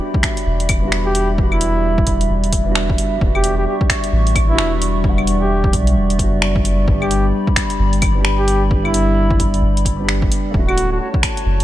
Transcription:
Already playing: upright piano G3 B3 D4 F#4, ambient pad G3 D5 E5 B5
0.14 kick
0.23 finger snap, kick, closed hi-hat
0.37 closed hi-hat
0.46 sub bass E1
0.60 closed hi-hat
0.69 kick, closed hi-hat, claves
0.80 upright piano G3 B3
0.85 upright piano D4 F#4
0.92 finger snap
1.06 muted trumpet G4
1.15 closed hi-hat
1.35 upright piano G3 B3, kick
1.40 upright piano D4 F#4
1.52 muted trumpet E4, claves
1.61 closed hi-hat
1.98 kick
2.07 kick, closed hi-hat
2.21 closed hi-hat
2.30 sub bass E1
2.44 closed hi-hat
2.53 kick, closed hi-hat
2.64 upright piano G3 B3
2.69 upright piano D4 F#4
2.75 finger snap
2.90 kick
2.98 closed hi-hat
3.18 sub bass E1, upright piano G3 B3, ambient pad C#6, kick
3.23 upright piano D4 F#4
3.35 muted trumpet G4, claves
3.44 closed hi-hat
3.58 muted trumpet G4
3.67 muted trumpet G4
3.81 kick
3.90 finger snap, kick, closed hi-hat
4.04 closed hi-hat
4.13 sub bass A1
4.27 closed hi-hat
4.35 kick, closed hi-hat, claves
4.46 upright piano G3 B3, muted trumpet E4
4.52 upright piano D4 F#4
4.58 sub bass E1, finger snap
4.82 closed hi-hat
5.01 upright piano G3 B3, kick
5.07 upright piano D4 F#5
5.18 claves
5.27 closed hi-hat
5.41 muted trumpet G4
5.64 kick
5.73 sub bass B1, kick, closed hi-hat
5.87 closed hi-hat
5.95 sub bass E1
6.10 closed hi-hat
6.16 sub bass F#1, upright piano G3 B3, kick, closed hi-hat
6.21 upright piano D4 F#4
6.42 finger snap
6.56 kick
6.65 closed hi-hat
6.85 sub bass G1, upright piano G3 B3, ambient pad B5, kick
6.90 upright piano D4 G4
7.02 muted trumpet G4, claves
7.11 closed hi-hat
7.47 kick
7.56 finger snap, kick, closed hi-hat
7.70 closed hi-hat
7.79 sub bass G1
7.93 closed hi-hat
8.02 kick, closed hi-hat, claves
8.12 upright piano G3 B3
8.18 upright piano D4 G4
8.25 finger snap
8.38 muted trumpet G4
8.48 closed hi-hat
8.67 upright piano G3 B3, kick
8.73 upright piano D4 G4
8.85 muted trumpet E4, claves
8.94 closed hi-hat
9.31 kick
9.40 kick, closed hi-hat
9.54 closed hi-hat
9.62 sub bass G1
9.77 closed hi-hat
9.85 kick, closed hi-hat
9.96 upright piano G3 B3
10.02 upright piano D4 G4
10.09 finger snap
10.22 kick
10.32 closed hi-hat
10.51 sub bass D1, upright piano A3 C#4, ambient pad F#4 C#5 A5, kick
10.56 upright piano E4 F#4
10.68 muted trumpet F#4, claves
10.78 closed hi-hat
10.92 muted trumpet F#4
11.00 muted trumpet F#4
11.14 kick
11.23 finger snap, kick, closed hi-hat
11.37 closed hi-hat
11.46 sub bass F#1
11.60 closed hi-hat

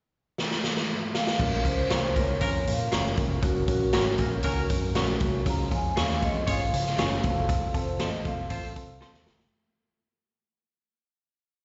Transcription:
0.38 snare
0.51 snare
0.64 snare
0.76 snare
1.15 vibraphone F5, snare
1.27 snare
1.39 fingered electric bass A#1, tonewheel organ F3 A#3 C#4 F4, upright piano C#4 F4 A#4, kick, crash, muted conga
1.65 fingered electric bass C#2, upright piano C#4 F4 A#4, vibraphone C5, kick, closed hi-hat, muted conga
1.90 fingered electric bass C2, upright piano C#4 F4 A#4, clean electric guitar F4 A#4 C#5, snare, closed hi-hat, high conga
2.14 fingered electric bass C#2, horn section C#4 F4 A#4, upright piano C#4 F4 A#4, vibraphone C#5, kick, closed hi-hat
2.40 fingered electric bass F2, horn section C#4 F4 A#4, upright piano C#4 F4, kick, closed hi-hat
2.66 fingered electric bass A#2, upright piano C#4 F4 A#4, closed hi-hat, muted conga, low conga
2.70 vibraphone F5
2.92 fingered electric bass F#1, upright piano C#4 F4 A#4, clean electric guitar F4 A#4 C#5, snare, closed hi-hat, high conga
3.06 high conga
3.16 fingered electric bass F1, upright piano C#4 F4 A#4, kick, closed hi-hat, high conga
3.42 fingered electric bass F#1, tonewheel organ F#3 F#4, upright piano C#4 F#4 A#4, kick, closed hi-hat, muted conga
3.68 fingered electric bass A#1, upright piano C#4 F#4 A#4, kick, closed hi-hat, muted conga
3.93 fingered electric bass G#1, upright piano C#4 F#4 A#4, clean electric guitar F#4 A#4 C#5, snare, closed hi-hat, high conga
4.06 snare
4.18 fingered electric bass A#1, upright piano C#4 F#4 A#4, horn section C#4 F#4 A#4, kick, closed hi-hat, low conga
4.43 fingered electric bass C#2, horn section C#4 F#4 A#4, upright piano C#4 F#4 A#4, kick, closed hi-hat
4.70 fingered electric bass F#2, upright piano C#4 F#4 A#4, kick, closed hi-hat, muted conga
4.95 fingered electric bass A#1, upright piano C#4 F#4 A#4, clean electric guitar F#4 A#4 C#5, snare, closed hi-hat, high conga
5.09 high conga
5.20 fingered electric bass C2, upright piano C#4 F#4 A#4, kick, closed hi-hat, high conga
5.45 fingered electric bass C#2, tonewheel organ F3 G#3 F4, upright piano C#4 F4 G#4, kick, closed hi-hat, muted conga
5.50 vibraphone A#5
5.71 fingered electric bass F2, upright piano C#4 F4 G#4, kick, closed hi-hat, muted conga
5.75 vibraphone G#5
5.96 fingered electric bass D#2, upright piano C#4 F4 G#4, clean electric guitar F4 G#4 C#5, vibraphone F5, snare, closed hi-hat, high conga
6.10 snare
6.22 upright piano C#4 F4 G#4, horn section F4 G#4 C#5, vibraphone D#5, kick, closed hi-hat
6.34 fingered electric bass F2
6.47 fingered electric bass G#1, upright piano C#4 F4 G#4, horn section F4 G#4 C#5, vibraphone F5, kick, closed hi-hat
6.73 fingered electric bass C#3, upright piano C#4 F4 G#4, closed hi-hat, muted conga, low conga
6.86 snare
6.98 fingered electric bass F#1, upright piano C#4 F4 G#4, clean electric guitar F4 G#4 C#5, snare, closed hi-hat, high conga
7.12 high conga
7.22 fingered electric bass F1, tonewheel organ F3 A3 C4 F4, upright piano C4 F4 F#4, vibraphone F5, kick, closed hi-hat, high conga
7.30 upright piano A4
7.49 kick, closed hi-hat, muted conga
7.74 fingered electric bass F1, upright piano C4 F4 A4, vibraphone C5, kick, closed hi-hat, muted conga
7.99 fingered electric bass A1, upright piano C4 F4 A4, clean electric guitar F4 A4 C5, snare, closed hi-hat, high conga
8.25 fingered electric bass F1, upright piano C4 F4 A4, horn section F4 A4 C5, vibraphone F5, kick, closed hi-hat, low conga
8.50 fingered electric bass A1, upright piano C4 F4 A4, horn section F4 A4 C5, kick, closed hi-hat
8.76 upright piano C4 F4 A4, kick, closed hi-hat, muted conga
8.88 fingered electric bass C2
9.01 upright piano C4 F4 A4, clean electric guitar F4 A4 C5, snare, high conga
9.13 fingered electric bass D#2, snare, high conga
9.26 fingered electric bass F1, upright piano C4 F4 A4, snare, high conga
9.38 fingered electric bass F#1, snare

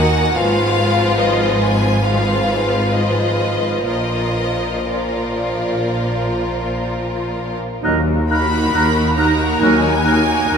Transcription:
Already playing: double bass section D#2, cello section D#3, viola section A#3 D#4, violin section F#4 A#4 F#5
0.36 double bass section G#1, cello section G#2, viola section F3 F4, violin section F4 B4 F5
1.20 violin section D#5
1.63 violin section G#5
2.04 viola section F3 F4, violin section F4 B4 F5
2.92 violin section D#5
3.86 double bass section A#1, cello section A#2, viola section F3 F4, violin section F4 A#4 D#5
4.88 viola section F3 F4, violin section F4 A#4 D5
7.82 cello section D#2, double bass section D#2, trombone section D#3 F#3, french horn section A#3 D#4, clarinet D#4, oboe A#4, flute F#6
8.30 viola section A#3 D#4, clarinet D#4, violin section F#4 A#4 B5, oboe A#4, flute F#6
8.72 double bass section D#2, cello section D#2, clarinet D#4, oboe A#4, flute F#6
9.17 viola section A#3 D#4, clarinet D#4, violin section F#4 A#4 A#5, oboe A#4, flute F#6
9.60 cello section D#2, double bass section D#2, trombone section D#3 F#3, french horn section A#3 D#4, clarinet D#4, oboe A#4, violin section G#5, flute F#6
10.05 viola section A#3 D#4, clarinet D#4, violin section F#4 A#4, oboe A#4, flute F#6
10.49 double bass section D#2, cello section D#2, clarinet D#4, oboe A#4, flute F#6

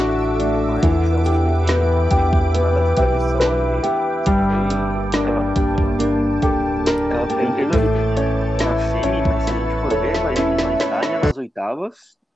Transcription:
Already playing: sub bass A1, grand piano D3 A3 D4 F#4, nylon-string guitar D3 A3 D4 E4, ambient pad A4 E5 F#5 D6
0.39 nylon-string guitar A3, grand piano D4, closed hi-hat
0.82 nylon-string guitar E2, sub bass E2, grand piano E3, ambient pad B4 E5 G5, kick, closed hi-hat
1.25 nylon-string guitar D4, grand piano G4, closed hi-hat
1.67 grand piano B3, nylon-string guitar B3, snare, closed hi-hat
2.11 sub bass E2, nylon-string guitar D4, grand piano G4, kick, closed hi-hat
2.33 kick
2.54 grand piano B3, nylon-string guitar B3, closed hi-hat
2.97 sub bass B1, nylon-string guitar E4, grand piano G4, kick, closed hi-hat
3.40 nylon-string guitar D4, grand piano B4, snare, closed hi-hat
3.83 nylon-string guitar B3, grand piano G4, closed hi-hat
4.26 sub bass G1, nylon-string guitar G2, grand piano G3, ambient pad A#3 A5, kick, closed hi-hat
4.70 nylon-string guitar D4, grand piano G4, closed hi-hat
5.12 nylon-string guitar A#3, grand piano D4, snare, closed hi-hat
5.56 sub bass G1, nylon-string guitar D4, grand piano G4, kick, closed hi-hat
5.78 kick
5.99 nylon-string guitar A#3, grand piano D4, closed hi-hat
6.42 sub bass D1, grand piano G4, nylon-string guitar A4, kick, closed hi-hat
6.86 nylon-string guitar D4, grand piano A#4, snare, closed hi-hat
7.29 nylon-string guitar A#3, grand piano G4, closed hi-hat
7.73 sub bass A1, nylon-string guitar A2, grand piano A3, ambient pad B4 E5 A5 C#6, kick, closed hi-hat
8.16 nylon-string guitar C#4, grand piano C#5, closed hi-hat
8.59 nylon-string guitar B3, grand piano E4, snare, closed hi-hat
9.03 sub bass A1, nylon-string guitar C#4, grand piano C#5, closed hi-hat
9.25 kick
9.47 nylon-string guitar B3, grand piano E4, snare, closed hi-hat
9.90 sub bass E1, nylon-string guitar A4, grand piano C#5, closed hi-hat
10.14 snare
10.35 nylon-string guitar C#4, grand piano E4, snare, closed hi-hat
10.58 snare
10.80 nylon-string guitar B3, grand piano C#5, snare, closed hi-hat
11.03 snare
11.23 sub bass D2, grand piano D3, nylon-string guitar D3, kick, crash

